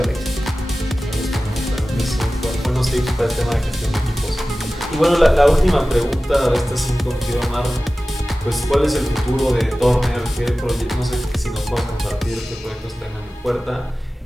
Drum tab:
CC |----------------|----------------|----------------|----------------|
RD |x-x-x-x-x-x-x-x-|x-x-x-x-x-x-x-x-|x-x-x-x-x-x-x-x-|----------------|
HH |xxoxxxoxxxoxxxox|xxoxxxoxxxoxxxox|xxoxxxoxxooxxxox|xxoxxxoxxxoxxxox|
CP |----x-------x---|----x-------x---|----x---x---x---|----x-------x---|
SD |----------------|----------------|-------------ooo|----------------|
BD |o---o---o---o---|o---o---o---o---|o---o-----------|o---o---o---o---|

CC |----------------|----------------|----------------|x---------------|
RD |----------------|----------------|----------------|----------------|
HH |xxoxxxoxxxoxxxox|xxoxxxoxxxoxxxox|xxoxxxoxxxoxxxox|----------------|
CP |----x-------x---|----x-------x---|----x-------x---|----------------|
SD |----------------|----------------|----------------|----------------|
BD |o---o---o---o---|o---o---o---o---|o---o---o---o---|o---------------|